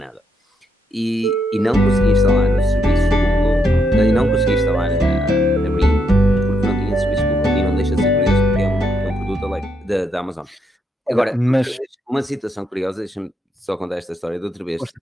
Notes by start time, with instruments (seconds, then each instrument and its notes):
1.23 soft synth lead A4
1.73 upright bass G1, nylon-string guitar G3 B3 F#4 A4, soft synth lead B4
2.01 upright bass G1
2.28 nylon-string guitar B3 F#4 A4
2.58 soft synth lead D5
2.83 upright bass E1, nylon-string guitar E3 D4 G4 A4, soft synth lead D5
3.10 nylon-string guitar D4 G4 A4
3.64 upright bass E1, nylon-string guitar C4 G4, soft synth lead C5
3.92 upright bass A1, nylon-string guitar A3
4.12 soft synth lead B4
4.19 upright bass A1
4.29 soft synth lead C5
4.46 nylon-string guitar C4 G4 B4, soft synth lead B4
4.74 soft synth lead D5
5.00 upright bass D2, nylon-string guitar D3 F#3 C4 E4, soft synth lead E5
5.27 nylon-string guitar F#3 C4 E4, soft synth lead C5
5.56 soft synth lead A4
5.81 upright bass D2, nylon-string guitar B3 F#4 A4
6.08 upright bass G1, nylon-string guitar G3, soft synth lead B4
6.37 upright bass G1
6.63 nylon-string guitar B3 F#4 A4
6.91 soft synth lead D5
7.17 upright bass D2, nylon-string guitar D3
7.44 nylon-string guitar B3 F#4 A4
7.97 upright bass G1, nylon-string guitar B3 F#4 A4
8.02 soft synth lead D5
8.26 upright bass G1, nylon-string guitar G3 B3 F#4 A4
8.30 soft synth lead B4
8.53 upright bass G1, soft synth lead E5
8.80 nylon-string guitar B3 F#4 A4, soft synth lead D5
9.10 soft synth lead G5
9.35 upright bass D2, nylon-string guitar D3
9.62 nylon-string guitar B3 A4
10.14 upright bass G1, nylon-string guitar B3 F#4 A4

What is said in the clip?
nada e, e não consegui instalar o serviço Google eh, e não consegui instalar a, a, a, Ring porque não tinha serviço Google e não deixa de ser curioso porque é um, é um produto da, da Amazon. Agora, mas uma situação curiosa, deixa-me só contar esta história de outra vez.